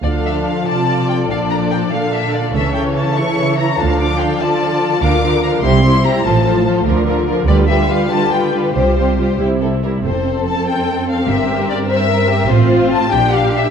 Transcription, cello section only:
X:1
M:6/8
L:1/8
Q:3/8=97
K:Dm
V:1 name="Cello section" clef=bass
D,3 C,3 | B,,3 B,,3 | ^C,6 | D,6 |
[K:F] D,3 C,3 | A,,3 D,3 | D,3 D,3 | C,3 C,3 |
F,,6 | G,,6 | A,,3 B,,3 |]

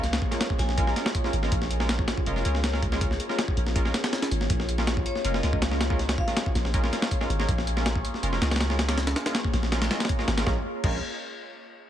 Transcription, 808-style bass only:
X:1
M:4/4
L:1/8
Q:1/4=161
K:Bbm
V:1 name="808-style bass" clef=bass
D,, z2 B,,,2 z2 A,,, | B,,,3 z F,,, D,,3- | D,, z2 B,,,2 z2 A,,, | B,,,3 z F,,, D,,3- |
D,, z2 B,,,2 z2 A,,, | B,,,3 z F,,, D,,3- | D,, z2 B,,,2 z2 A,,, | B,,, z B,,, z4 z |]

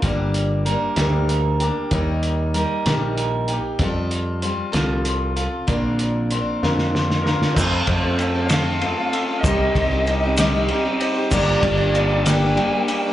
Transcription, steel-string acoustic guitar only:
X:1
M:6/8
L:1/16
Q:3/8=64
K:Fmix
V:1 name="Steel-string acoustic guitar"
[G,,D,G,B,DB]4 [G,B,DB]2 [G,,D,G,B,DB]4 [G,B,DB]2 | [E,G,B,EB]4 [G,B,EB]2 [E,G,B,EB]4 [B,EB]2 | [F,G,CFA]4 [G,CFA]2 [F,G,CFA]4 [CFA]2 | [B,,D,F,CDB]4 [F,CDB]2 [B,,D,F,CDB]4 [F,CDB]2 |
[F,CFA]2 [F,CFA] [CFA]2 [CFA] [F,CFA]2 [F,CFA] [CFA]2 [CFA] | [C,G,CEG]2 [G,CEG] [CEG]2 [CEG] [C,G,CEG]2 [G,CEG] [CEG]2 [CEG] | [G,,D,G,B,DG]2 [G,B,DG] [G,B,DG]2 [G,B,DG] [G,,D,G,B,DG]2 [G,B,DG] [G,B,DG]2 [G,B,DG] |]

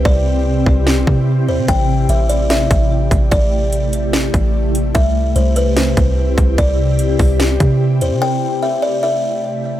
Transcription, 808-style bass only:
X:1
M:4/4
L:1/16
Q:1/4=147
K:Am
V:1 name="808-style bass" clef=bass
C,,6 C,,4 C,4 D,, C, | A,,,4 A,,,6 A,,,4 A,,,2 | A,,,8- A,,,2 A,,,6 | C,,4 C,,6 C,,4 C,,2 |
C,,6 C,,4 C,4 D,, C, | z16 |]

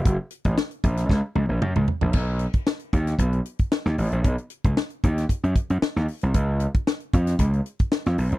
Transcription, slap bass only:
X:1
M:4/4
L:1/16
Q:1/4=114
K:B
V:1 name="Slap bass" clef=bass
F,,, z2 =A,,, z2 ^A,,,2 C,, z C,, A,,, F,, C,, z A,,, | B,,,3 z3 D,,2 B,,,2 z3 D,, =A,,, ^A,,, | B,,, z2 C,, z2 D,,2 z F,, z F,, z D,, z ^B,,, | C,,3 z3 ^E,,2 C,,2 z3 E,, B,,, ^B,,, |]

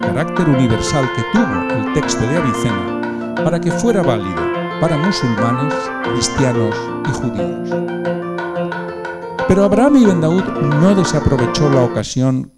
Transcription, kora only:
X:1
M:12/8
L:1/16
Q:3/8=120
K:F
V:1 name="Kora"
c2 d2 F4 A6 B6 z2 d2- | d2 g2 B4 d6 e6 z2 g2- | g2 d2 F4 A6 B6 z2 d2- | d2 g2 B4 d6 e6 z2 g2- |
g2 d2 F4 A6 B6 z2 d2- | d2 z f e d e d c B A G A B A B c d F G A B A2 |]
V:2 name="Kora" clef=bass
F,4 z2 F,4 A4 z2 C4 C4 | B,,4 z2 B,,4 D4 z2 F,4 F,4 | F,4 z2 F,4 A4 z2 C4 C4 | B,,4 z2 B,,4 D4 z2 F,4 F,4 |
F,4 z2 F,4 A4 z2 C4 C4 | B,,4 z2 B,,4 D4 z2 F,4 F,4 |]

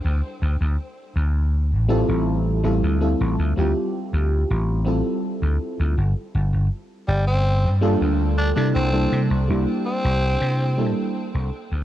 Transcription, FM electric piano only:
X:1
M:4/4
L:1/16
Q:1/4=81
K:Dm
V:1 name="FM electric piano"
z8 z2 [G,CEFA]4 [G,CEFA]2 | [G,CEFA]3 [G,CEFG]6- [G,CEFG] [G,CEFA]6 | z8 z2 [G,B,DFA]4 [G,B,DEA]2 | [G,B,DEA]3 [G,B,DEG]6- [G,B,DEG] [G,B,DEA]4 z2 |]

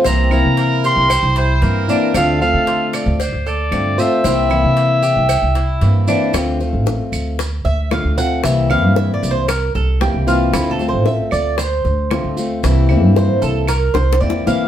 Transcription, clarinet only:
X:1
M:4/4
L:1/8
Q:1/4=114
K:Dm
V:1 name="Clarinet"
b b2 c'2 c2 z | f f2 z c d2 e- | e6- e z | z8 |
z8 | z8 | z8 |]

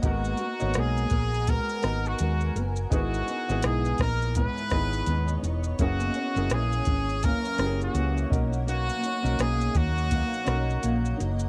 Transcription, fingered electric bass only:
X:1
M:4/4
L:1/16
Q:"Swing 16ths" 1/4=83
K:B
V:1 name="Fingered electric bass" clef=bass
G,,,2 z G,,, B,,,2 A,,,3 z G,,,2 D,,2 F,,,2 | G,,,2 z G,,, B,,,2 A,,,3 z G,,,2 D,,2 E,,,2 | F,,,2 z F,,, A,,,2 G,,,3 z F,,,2 C,,2 B,,,2- | B,,,2 z B,,, B,,,2 D,,3 z B,,,2 A,,,2 F,,,2 |]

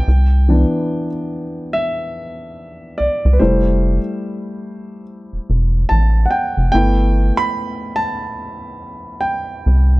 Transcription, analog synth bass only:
X:1
M:4/4
L:1/16
Q:"Swing 16ths" 1/4=72
K:Clyd
V:1 name="Analog synth bass" clef=bass
C,,3 z8 z3 C,, C,, | =F,,,3 z6 E,,, E,,,2 A,,,2 z F,,, | G,,,3 z8 z3 C,,2 |]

